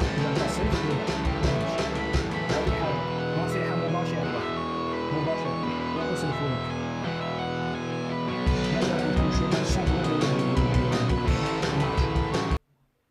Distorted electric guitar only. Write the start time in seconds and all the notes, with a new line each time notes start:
Already playing: A2
0.00 E3 A3
0.17 E3 A3
0.33 A2 E3 A3
0.52 A2 E3 A3
0.68 A2 E3 A3
0.86 A2 E3 A3
1.05 A2 E3 A3
1.22 E3 A3
1.41 A2 E3 A3
1.60 A3
1.64 E3
1.76 A2 E3 A3
1.93 A2 E3 A3
2.12 A2 E3 A3
2.30 A2 E3 A3
2.46 A2 E3 A3
2.65 E3 A3
2.81 E2 B2 E3
4.23 E2 B2 E3
5.63 E2 B2 E3
7.03 E2 B2
7.07 E3
8.28 B2 F#3
8.32 B3
9.69 B2 F#3 B3
11.24 A2 E3
11.28 A3